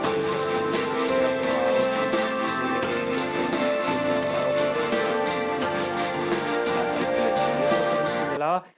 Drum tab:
TB |--x-x-x-x-x-x-x-|--x-x-x-x-x-x-x-|--x-x-x-x-x-x-x-|
SD |----o-------o---|----o-------o---|----o-------o---|
FT |o--o--o-o--o----|o--o--o-o--o----|o--o--o-o--o----|
BD |--------o-------|o-------o-------|--------o-------|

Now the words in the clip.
30 artículos que fue aprobado, eh, presentado por la Comisión Indígena al Pleno. Y eso, como señalaba,